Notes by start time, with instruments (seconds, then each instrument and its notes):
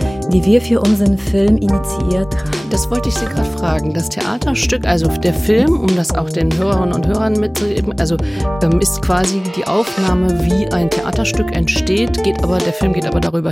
Already playing: synth keys C3
0.00 808-style bass C2, synth keys C4 D#4, kick, closed hi-hat
0.05 synth keys G4
0.22 808-style bass D#3, closed hi-hat
0.33 808-style bass D#2, kick
0.43 closed hi-hat
0.64 closed hi-hat
0.85 finger snap, snare, closed hi-hat
1.06 808-style bass C2, kick, closed hi-hat
1.27 808-style bass C2, kick, closed hi-hat
1.48 808-style bass G2, kick
1.65 synth keys G3 G4
1.69 808-style bass G1, synth keys A#4, kick, closed hi-hat
1.73 synth keys D5
1.90 808-style bass D2, closed hi-hat
2.00 808-style bass G1, kick
2.11 closed hi-hat
2.32 808-style bass G1, kick, closed hi-hat
2.39 closed hi-hat
2.46 closed hi-hat
2.53 finger snap, snare, closed hi-hat
2.74 808-style bass G1, synth keys A#4, kick, closed hi-hat
2.95 synth keys D5, closed hi-hat
3.05 808-style bass G1, kick
3.16 synth keys G5, finger snap, snare, open hi-hat
3.26 808-style bass G2, cross-stick
3.33 synth keys D3 D4
3.37 808-style bass D2, synth keys F4 A4, kick, closed hi-hat
3.58 closed hi-hat
3.68 808-style bass D2, kick
3.79 closed hi-hat
3.89 808-style bass A2
4.00 808-style bass D2, closed hi-hat
4.21 finger snap, snare, closed hi-hat
4.42 808-style bass A2, kick, closed hi-hat
4.62 808-style bass D2, kick, closed hi-hat
4.83 808-style bass D2, kick
5.00 synth keys D#3 D#4
5.05 808-style bass D#2, synth keys F4, kick, closed hi-hat
5.09 synth keys G4
5.25 closed hi-hat
5.36 808-style bass D#2, kick
5.46 closed hi-hat
5.57 808-style bass D2
5.67 808-style bass D#2, kick, open hi-hat
5.88 finger snap, snare, closed hi-hat
6.09 808-style bass D#3, kick, closed hi-hat
6.30 closed hi-hat
6.41 808-style bass D#2, kick
6.51 finger snap, snare
6.62 cross-stick
6.68 synth keys C3 C4
6.72 808-style bass C2, synth keys D#4, kick, closed hi-hat
6.76 synth keys G4
6.93 808-style bass D#3, closed hi-hat
7.04 808-style bass D#2, kick
7.14 closed hi-hat
7.35 closed hi-hat
7.56 finger snap, snare, closed hi-hat
7.77 808-style bass C2, kick, closed hi-hat
7.98 808-style bass C2, kick, closed hi-hat
8.19 808-style bass G2, kick
8.36 synth keys G3 G4
8.40 808-style bass G1, synth keys A#4, kick, closed hi-hat
8.44 synth keys D5
8.61 808-style bass D2, closed hi-hat
8.72 808-style bass G1, kick
8.82 closed hi-hat
9.03 808-style bass G1, kick, closed hi-hat
9.10 closed hi-hat
9.17 closed hi-hat
9.24 finger snap, snare, closed hi-hat, reverse cymbal
9.45 synth keys A#4, closed hi-hat
9.66 synth keys D5, closed hi-hat
9.87 synth keys G5, finger snap, snare, open hi-hat
9.98 cross-stick
10.08 808-style bass D2, nylon-string guitar D4, kick, closed hi-hat, impact
10.29 nylon-string guitar F4, closed hi-hat
10.39 808-style bass D2, kick
10.50 nylon-string guitar A4, soft synth lead D5, closed hi-hat
10.60 808-style bass A2
10.71 808-style bass D2, closed hi-hat
10.81 nylon-string guitar G4
10.92 nylon-string guitar A4, soft synth lead F5, finger snap, snare, closed hi-hat
11.13 808-style bass A2, nylon-string guitar G4, soft synth lead D5, kick, closed hi-hat
11.34 808-style bass D2, nylon-string guitar F4, kick, closed hi-hat
11.55 808-style bass D2, kick
11.76 808-style bass D#2, nylon-string guitar D#4, kick, closed hi-hat
11.97 nylon-string guitar F4, closed hi-hat
12.07 808-style bass D#2, kick
12.18 nylon-string guitar A4, soft synth lead G5, closed hi-hat
12.28 808-style bass D2
12.39 808-style bass D#2, kick, open hi-hat
12.49 nylon-string guitar G4
12.60 nylon-string guitar A4, soft synth lead D#5, finger snap, snare, closed hi-hat
12.81 808-style bass D#3, nylon-string guitar G4, soft synth lead G5, kick, closed hi-hat
13.02 nylon-string guitar F4, closed hi-hat
13.12 808-style bass D#2, kick
13.23 finger snap, snare